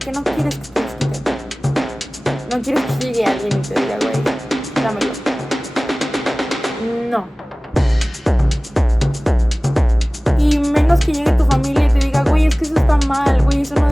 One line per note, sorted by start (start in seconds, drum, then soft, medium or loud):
0.01 closed hi-hat medium
0.14 shaker medium
0.26 kick loud
0.26 snare soft
0.26 shaker medium
0.39 low conga medium
0.39 shaker soft
0.51 closed hi-hat medium
0.64 shaker medium
0.76 kick loud
0.76 snare medium
0.76 shaker medium
0.89 shaker soft
1.01 closed hi-hat loud
1.01 low conga medium
1.14 shaker medium
1.26 kick loud
1.26 snare medium
1.26 shaker medium
1.39 shaker soft
1.51 closed hi-hat medium
1.64 low conga medium
1.64 shaker medium
1.76 kick loud
1.76 snare medium
1.76 shaker medium
1.89 shaker soft
2.01 closed hi-hat loud
2.14 shaker medium
2.26 kick loud
2.26 snare medium
2.26 low conga medium
2.26 shaker medium
2.39 shaker soft
2.51 closed hi-hat medium
2.64 shaker medium
2.76 kick loud
2.76 snare medium
2.76 shaker medium
2.89 low conga medium
2.89 shaker soft
3.01 closed hi-hat loud
3.14 shaker medium
3.26 kick loud
3.26 snare medium
3.26 shaker medium
3.39 shaker soft
3.51 closed hi-hat medium
3.51 low conga medium
3.64 shaker medium
3.76 kick loud
3.76 snare medium
3.76 shaker medium
3.89 shaker soft
4.01 snare medium
4.01 closed hi-hat loud
4.14 low conga medium
4.14 shaker medium
4.26 kick loud
4.26 snare medium
4.26 shaker medium
4.39 shaker soft
4.51 snare medium
4.51 closed hi-hat loud
4.64 shaker medium
4.76 kick loud
4.76 snare medium
4.76 low conga medium
4.76 shaker medium
4.89 shaker soft
5.01 snare medium
5.01 closed hi-hat loud
5.14 shaker medium
5.26 kick loud
5.26 snare medium
5.26 shaker medium
5.39 low conga medium
5.39 shaker soft
5.51 snare medium
5.51 closed hi-hat loud
5.64 shaker medium
5.76 kick loud
5.76 snare medium
5.76 shaker medium
5.89 snare medium
5.89 shaker soft
6.01 snare medium
6.01 closed hi-hat loud
6.01 low conga medium
6.14 snare medium
6.14 shaker medium
6.26 kick loud
6.26 snare loud
6.26 shaker medium
6.39 snare medium
6.39 shaker soft
6.51 snare loud
6.51 closed hi-hat loud
6.64 snare medium
6.64 low conga medium
6.64 shaker medium
7.39 high tom medium
7.51 mid tom medium
7.64 mid tom medium
7.76 kick loud
7.76 crash loud
7.76 low conga loud
7.76 shaker medium
7.89 shaker soft
8.01 closed hi-hat loud
8.14 shaker medium
8.26 kick loud
8.26 shaker medium
8.39 low conga medium
8.39 shaker soft
8.51 closed hi-hat loud
8.64 shaker medium
8.76 kick loud
8.76 shaker medium
8.89 shaker soft
9.01 closed hi-hat loud
9.01 low conga loud
9.14 shaker medium
9.26 kick loud
9.26 shaker medium
9.39 shaker soft
9.51 closed hi-hat medium
9.64 low conga medium
9.64 shaker medium
9.76 kick loud
9.76 shaker medium
9.89 shaker soft
10.01 closed hi-hat loud
10.14 shaker medium
10.26 kick loud
10.26 low conga medium
10.26 shaker medium
10.39 shaker soft
10.51 closed hi-hat loud
10.64 shaker medium
10.76 kick loud
10.76 shaker medium
10.89 low conga medium
10.89 shaker soft
11.01 closed hi-hat loud
11.14 shaker medium
11.26 kick loud
11.26 shaker medium
11.39 shaker soft
11.51 closed hi-hat loud
11.51 low conga medium
11.64 shaker medium
11.76 kick loud
11.76 shaker medium
11.89 shaker soft
12.01 closed hi-hat loud
12.14 low conga medium
12.14 shaker medium
12.26 kick loud
12.26 shaker medium
12.39 shaker soft
12.51 closed hi-hat loud
12.64 shaker medium
12.76 kick loud
12.76 low conga medium
12.76 shaker medium
12.89 shaker soft
13.01 closed hi-hat loud
13.14 shaker medium
13.26 kick loud
13.26 shaker medium
13.39 low conga medium
13.39 shaker soft
13.51 closed hi-hat loud
13.64 shaker medium
13.76 kick loud
13.76 shaker medium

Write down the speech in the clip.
que no quieres que te las quiten. No quieres que llegue alguien y te diga, güey, dámelo. No. Y menos que llegue tu familia y te diga, güey, es que eso está mal, güey, eso no